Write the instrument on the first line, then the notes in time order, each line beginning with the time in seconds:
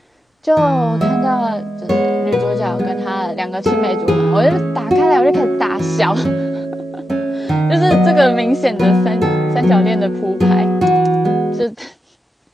nylon-string guitar
0.57 E3
1.01 G#3 B3 E5
1.89 G#3 B3 C#5
2.32 B2 B4
2.79 G#3 B3
3.66 G#3 B3 A4
4.08 E3 G#4
4.50 A3 C#4
4.91 F#4
5.34 A3 C#4
5.79 E3
6.24 A3 C#4
7.10 A3 C#4
7.49 D#3
7.91 F#3 B3 D#5
8.79 F#3 B3 B4
9.22 D#3 A4
9.63 F#3 B3
10.40 F#3 B3 G#4
10.81 E3 F#4
11.25 G#3 B3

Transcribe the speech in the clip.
就我看到就是女主角跟她两个青梅竹马，我就打开来我就开始大笑，就是这个明显的三三角恋的铺排，就